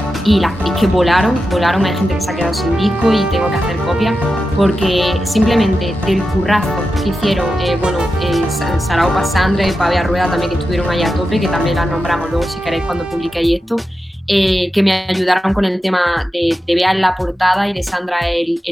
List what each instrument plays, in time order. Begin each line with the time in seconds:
Already playing: fingered electric bass D2
0.00 accordion D4 F#4 A4, bombo rim, high conga, short guiro
0.15 fingered electric bass F#2, high timbale, short guiro
0.30 fingered electric bass F#2, accordion D4 F#4 A4, bombo low, high conga, high timbale, long guiro
0.45 high conga
0.59 fingered electric bass F#2, accordion D4 F#4 A4, bombo low, bombo rim, high conga, high timbale, low timbale, short guiro
0.75 bombo rim, high timbale, short guiro
0.90 fingered electric bass D2, bombo low, high conga, high timbale, long guiro
1.06 high conga, low conga
1.20 accordion D4 F#4 A4, bombo rim, high conga, high timbale, short guiro
1.35 fingered electric bass F#2, high timbale, short guiro
1.50 fingered electric bass F#2, accordion D4 F#4 A4, bombo low, high conga, high timbale, long guiro
1.65 high conga, low timbale
1.80 fingered electric bass F#2, accordion D4 F#4 A4, bombo rim, high conga, low conga, low timbale, short guiro
1.96 low timbale, short guiro
2.10 fingered electric bass G2, trumpet D4, bombo low, cowbell, high conga, long guiro
2.26 trumpet D#4
2.40 fingered electric bass D2, trumpet D4, accordion D4 G4 A#4, bombo rim, cowbell, high conga, short guiro
2.55 accordion D4 G4 A#4, trumpet F#4, short guiro
2.71 fingered electric bass A#2, trumpet G4, bombo low, cowbell, high conga, long guiro
3.01 fingered electric bass D2, accordion D4 G4 A#4, trumpet G4, bombo low, bombo rim, cowbell, high conga, low timbale, short guiro
3.17 short guiro
3.31 fingered electric bass G2, trumpet G4, bombo low, cowbell, high conga, long guiro
3.47 high conga, low conga
3.61 fingered electric bass D2, accordion D4 G4 A#4, trumpet A4, bombo rim, cowbell, high conga, short guiro
3.77 accordion D4 G4 A#4, trumpet A#4, short guiro
3.92 fingered electric bass A#2, bombo low, cowbell, high conga, long guiro
4.07 high conga
4.21 fingered electric bass D2, accordion D4 G4 A#4, bombo rim, cowbell, high conga, low conga, short guiro
4.37 bombo rim, short guiro
4.52 fingered electric bass D2, bombo low, cowbell, high conga, long guiro
4.67 high conga
4.81 fingered electric bass A1, accordion D4 F#4 A4, bombo rim, cowbell, high conga, short guiro
4.97 accordion D4 F#4 A4, short guiro
5.12 fingered electric bass F#2, bombo low, cowbell, high conga, long guiro
5.27 high conga
5.42 fingered electric bass A1, accordion D4 F#4 A4, bombo low, bombo rim, cowbell, high conga, low timbale, short guiro
5.58 bombo rim, short guiro
5.73 fingered electric bass D2, bombo low, cowbell, high conga, long guiro
5.88 high conga
6.02 fingered electric bass A1, accordion D4 F#4 A4, bombo rim, cowbell, high conga, short guiro
6.17 accordion D4 F#4 A4, short guiro
6.32 fingered electric bass F#2, bombo low, cowbell, high conga, long guiro
6.47 high conga
6.62 fingered electric bass A1, accordion D4 F#4 A4, bombo rim, cowbell, high conga, low conga, low timbale, short guiro
6.78 bombo rim, short guiro
6.93 fingered electric bass G1, trumpet D4, bombo low, cowbell, high conga, long guiro
7.08 trumpet D#4
7.23 fingered electric bass D2, accordion D4 G4 A#4, trumpet D4, bombo rim, cowbell, high conga, short guiro
7.38 accordion D4 G4 A#4, trumpet F#4, short guiro
7.53 fingered electric bass A#1, bombo low, cowbell, high conga, long guiro
7.68 trumpet G4, high conga
7.83 fingered electric bass D2, accordion D4 G4 A#4, trumpet A#4, bombo low, bombo rim, cowbell, high conga, low timbale, short guiro
7.98 trumpet A4, short guiro
8.13 fingered electric bass G1, trumpet G4, bombo low, cowbell, high conga, long guiro
8.28 low conga
8.43 fingered electric bass D2, accordion D4 G4 A#4, bombo rim, cowbell, high conga, short guiro
8.59 accordion D4 G4 A#4, short guiro
8.73 fingered electric bass A#1, bombo low, cowbell, high conga, long guiro
8.88 high conga
9.03 fingered electric bass D2, accordion D4 G4 A#4, bombo rim, cowbell, high conga, low conga, low timbale, short guiro
9.19 short guiro
9.34 fingered electric bass D2, bombo low, cowbell, high conga, long guiro
9.64 fingered electric bass A1, accordion D4 F#4 A4, bombo rim, cowbell, high conga, short guiro
9.79 accordion D4 F#4 A4, short guiro
9.94 fingered electric bass F#2, bombo low, cowbell, high conga, long guiro
10.24 fingered electric bass A1, accordion D4 F#4 A4, bombo rim, cowbell, high conga, low timbale, short guiro
10.40 short guiro
10.54 fingered electric bass D2, bombo low, cowbell, high conga, long guiro
10.70 high conga
10.84 fingered electric bass A1, accordion D4 F#4 A4, bombo rim, cowbell, high conga, short guiro
10.95 high conga
10.99 accordion D4 F#4 A4, high timbale, short guiro
11.05 high conga
11.15 fingered electric bass F#2, bombo low, cowbell, high timbale, long guiro
11.29 low timbale
11.36 low conga
11.44 fingered electric bass A1, accordion D4 F#4 A4, bombo rim, cowbell, low timbale, short guiro
11.55 low conga
11.60 bombo rim, low timbale, short guiro
11.65 low conga
11.74 fingered electric bass G1, trumpet D4, bombo low, high conga, long guiro
11.89 accordion D4 G4 A#4, trumpet D#4, high conga
12.04 trumpet D4, accordion D4 G4 A#4, bombo rim, high conga, short guiro
12.21 short guiro
12.35 fingered electric bass G1, trumpet G4, bombo low, high conga, long guiro
12.65 fingered electric bass D2, accordion D4 G4 A4, bombo rim, high conga, short guiro
12.81 accordion D4 G4 A#4, short guiro
12.95 fingered electric bass G1, bombo low, high conga, long guiro
13.10 accordion D4 G4 A#4
13.25 accordion D4 G4 A#4, bombo rim, high conga, short guiro
13.41 short guiro
13.56 fingered electric bass G1, bombo low, high conga, long guiro
13.71 high conga
13.86 fingered electric bass D2, accordion D4 G4 A#4, bombo rim, high conga, short guiro
14.00 accordion D4 G4 A#4, short guiro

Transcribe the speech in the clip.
Y las, es que volaron, volaron, hay gente que se ha quedado sin disco y tengo que hacer copias porque simplemente del currazo que hicieron, eh, bueno, eh, Sandra y Pavia Rueda también que estuvieron ahí a tope, que también las nombramos luego si queréis cuando publiquéis esto, eh, que me ayudaron con el tema de, de la portada y de Sandra el,